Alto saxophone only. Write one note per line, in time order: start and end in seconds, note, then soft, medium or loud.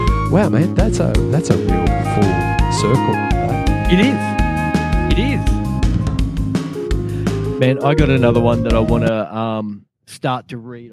0.08 0.25 A#4 medium
1.70 1.89 D#4 medium
1.87 2.04 C#4 medium
2.05 2.25 D#4 medium
2.23 2.60 F4 medium
2.60 2.79 F4 medium
2.77 2.97 G#4 medium
2.95 3.15 F4 medium
3.15 3.34 F4 medium
3.33 3.50 C#4 medium
3.51 3.67 D#4 medium
3.67 5.83 D#4 medium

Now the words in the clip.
wow man that's a that's a real full circle that It is. It is. Man, I got another one that I want to um, start to read.